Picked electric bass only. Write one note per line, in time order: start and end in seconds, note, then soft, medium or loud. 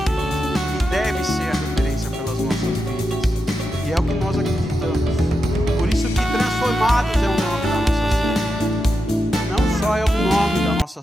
0.06 0.24 D2 loud
0.31 0.49 D2 medium
0.55 0.73 D2 medium
0.80 0.98 D2 medium
1.04 1.22 D2 loud
1.29 1.46 D2 loud
1.53 1.71 D2 medium
1.77 2.13 A1 loud
2.26 2.44 A1 medium
2.51 2.68 A1 medium
2.75 2.93 A1 loud
3.00 3.17 A1 loud
3.24 3.41 A1 loud
3.49 3.66 A1 medium
3.73 3.90 F#1 medium
3.97 4.15 E1 loud
4.21 4.39 E1 loud
4.46 4.63 E1 loud
4.70 4.88 E1 loud
4.94 5.12 E1 loud
5.19 5.37 E1 medium
5.43 5.61 E1 loud
5.67 5.85 G#1 medium
5.92 6.27 A1 loud
6.41 6.58 A1 loud
6.65 6.83 A1 medium
6.89 7.07 A1 loud
7.14 7.31 A1 loud
7.38 7.56 A1 loud
7.63 7.81 G1 medium
7.87 8.22 A1 loud
8.36 8.54 A1 loud
8.60 8.78 A1 loud
8.85 9.02 A1 loud
9.09 9.27 A1 loud
9.33 9.51 A1 loud
9.58 10.10 D2 loud
10.30 10.48 D2 loud
10.55 10.73 D2 loud